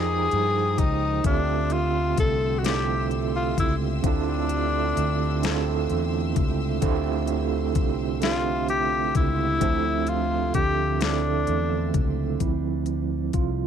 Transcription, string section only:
Already playing: A#4 G5 A#5 D#6
1.24 G4 E5 C6 E6

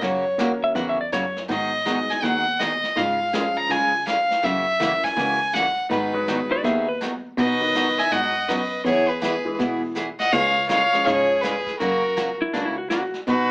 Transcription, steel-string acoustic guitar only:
0.01 C#3 F#3 A#3 C#4 F#4
0.39 C#3 F#3 A#3 C#4 F#4
0.75 C#3 F#3 A#3 C#4 F#4
1.12 C#3 F#3 A#3 C#4 F#4
1.48 D#3 F#3 B3 D#4 G#4
1.85 D#3 F#3 B3 D#4 G#4
2.23 D#3 F#3 B3 D#4 G#4
2.60 D#3 F#3 B3 D#4 G#4
2.96 C#3 G#3 C#4 F4 G#4
3.33 C#3 G#3 C#4 F4 G#4
3.70 C#3 G#3 C#4 F4 G#4
4.06 C#3 G#3 C#4 F4 G#4
4.42 C#3 E3 A#3 C#4 F#4
4.80 C#3 E3 A#3 C#4 F#4
5.16 C#3 E3 A#3 C#4 F#4
5.53 C#3 E3 A#3 C#4 F#4
5.90 D#3 F#3 B3 D#4 G#4
6.28 D#3 F#3 B3 D#4 G#4
6.64 D#3 F#3 B3 D#4 G#4
7.01 D#3 F#3 B3 D#4 G#4
7.38 B2 F#3 B3 D#4 F#4
7.75 B2 F#3 B3 D#4 F#4
8.11 B2 F#3 B3 D#4 F#4
8.49 B2 F#3 B3 D#4 F#4
8.85 E3 B3 E4 G#4
9.21 E3 B3 E4 G#4
9.59 E3 B3 E4 G#4
9.95 E3 B3 E4 G#4
10.33 C#3 G#3 C#4 F4 G#4
10.69 C#3 G#3 C#4 F4 G#4
11.06 C#3 G#3 C#4 F4 G#4
11.43 C#3 G#3 C#4 F4 G#4
11.80 C#3 F#3 A#3 C#4 F#4
12.17 C#3 F#3 A#3 C#4 F#4
12.54 C#3 F#3 A#3 C#4 F#4
12.90 C#3 F#3 A#3 C#4 F#4
13.27 B2 F#3 B3 D#4 F#4

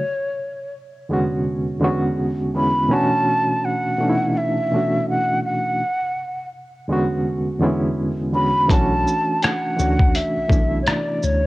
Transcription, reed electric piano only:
1.09 E2 D3 G#3 B3 C#4
1.14 F#4
1.80 E2 D3 G#3 B3 C#4
1.84 F#4
2.53 E2 D3 G#3 B3 C#4
2.58 E4
2.89 B2 E3 A3 C#4 D4
2.93 F#4
3.98 B2 E3 A3 C#4 D4
4.03 D#4
4.09 E4
4.72 B2 E3 A3 C#4 D4
4.76 F#4
6.88 E2 D3 G#3 B3 C#4
6.92 F#4
7.60 E2 D3 G#3 B3 C#4
7.64 E4
8.32 E2 D3 G#3 B3 C#4
8.36 F#4
8.69 E3 A3 C#4 D4
8.73 F#4
9.77 E3 A3 C#4 D4
9.81 F#4
10.49 E3 A3 B3 D4
10.53 E4

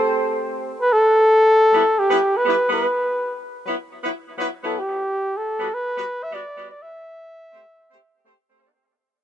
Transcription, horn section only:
Already playing: A3 C4 G4 C5
1.73 G3 B3 E4 B4
2.10 G3 B3 E4 B4
2.45 G3 B3 E4 B4
2.69 G3 B3 E4 B4
3.66 F#3 B3 E4 B4
4.04 F#3 B3 E4 B4
4.38 F#3 B3 E4 B4
4.62 F#3 B3 E4 B4
5.59 G3 B3 F#4 B4
5.97 G3 B3 F#4 B4
6.32 G3 B3 F#4 B4
6.55 G3 B3 F#4 B4
7.52 A3 C4 G4 C5
7.90 A3 C4 G4 C5
8.25 A3 C4 G4 C5
8.49 A3 C4 G4 C5

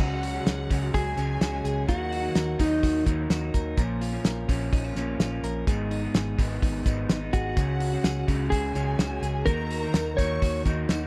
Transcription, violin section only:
Already playing: F#5
0.94 G#5
1.89 F#5
2.60 D#5
7.33 F#5
8.51 G#5
9.45 A#5
10.18 C#6

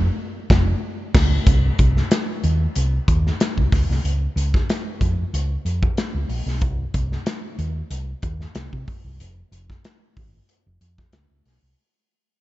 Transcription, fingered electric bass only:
0.50 F1
1.15 C#2
1.47 C2
1.79 C2
2.44 D#2
2.76 C2
3.08 D#2
3.57 C2
3.73 C#2
3.89 C2
4.04 C#2
4.36 C#2
5.01 F2
5.33 C#2
5.65 F2
6.14 C#2
6.29 A#1
6.46 B1
6.62 C2
6.94 C2
7.58 D#2
7.90 C2
8.23 D#2
8.55 C2
8.73 C3
9.04 C2
9.20 F1
9.51 F1
10.17 G#1
10.66 F1
10.81 F2
11.13 C#2
11.30 C#2
11.45 B1
11.62 C2

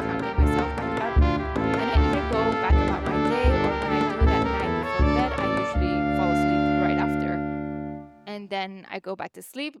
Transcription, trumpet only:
0.01 F4
0.21 G4
0.35 G4
0.42 F4
0.59 G4
0.79 F4
1.01 E4
1.20 D4
1.41 E4
1.61 F4
1.79 G4
1.98 F4
2.16 E4
2.35 F4
2.74 D4
2.92 D4 E4
3.03 E4
3.12 D4
3.31 G4
3.48 D4
3.66 G4
3.85 D4
4.06 D4 E4
4.17 E4
4.26 E4
4.44 G4
4.65 E4
4.83 A4
5.02 A4
5.22 A4 A#4
5.32 A4
5.41 A4
5.76 D4

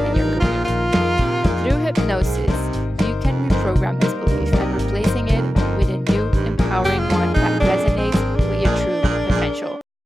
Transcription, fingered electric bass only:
Already playing: G#1
0.16 A1
0.42 A#1
0.69 A#1
0.95 F2
1.19 A#2
1.45 F2
1.71 A#2
1.98 A#1
2.21 B1
2.48 C2
2.74 G#1
2.99 G1
3.25 C3
3.50 G1
3.76 C3
4.27 C2
4.40 D2
4.54 C2
4.78 G#1
5.04 G1
5.30 C3
5.56 G1
5.82 C3
6.09 G#1
6.33 A1
6.59 A#1
6.84 F1
7.10 F2
7.36 A#2
7.88 A#1
8.14 G#1
8.39 A1
8.66 A#1
9.04 A#1
9.30 A#1

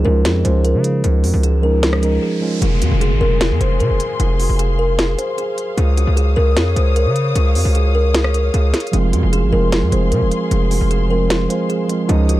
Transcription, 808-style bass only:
0.05 C#2
0.25 F2
0.45 C#2
0.74 C#3
1.04 C#2
1.24 F2
1.34 C#2
2.62 F1
2.82 F2
2.91 F1
3.11 G#1
3.21 F1
3.51 F2
3.61 F1
3.80 C3
3.90 F1
4.20 F1
4.49 F1
5.78 C#2
6.07 C#2
6.37 C#2
6.57 F2
6.76 C#2
7.06 C#3
7.36 C#2
7.55 F2
7.65 C#2
8.54 C#2
8.93 F1
9.13 F2
9.23 F1
9.43 G#1
9.53 F1
9.82 F2
9.92 F1
10.12 C3
10.22 F1
10.51 F1
10.81 F1
12.09 C#2

